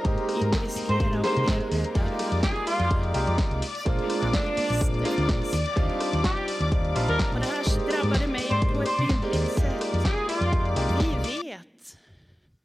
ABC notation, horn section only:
X:1
M:4/4
L:1/16
Q:"Swing 16ths" 1/4=126
K:Fdor
V:1 name="Horn section"
z6 z c2 z c3 z3 | z4 A2 F3 z6 z | z4 D4 z8 | z4 G2 z4 z B2 z3 |
z6 z c2 z c3 z3 | z4 A2 F3 z6 z |]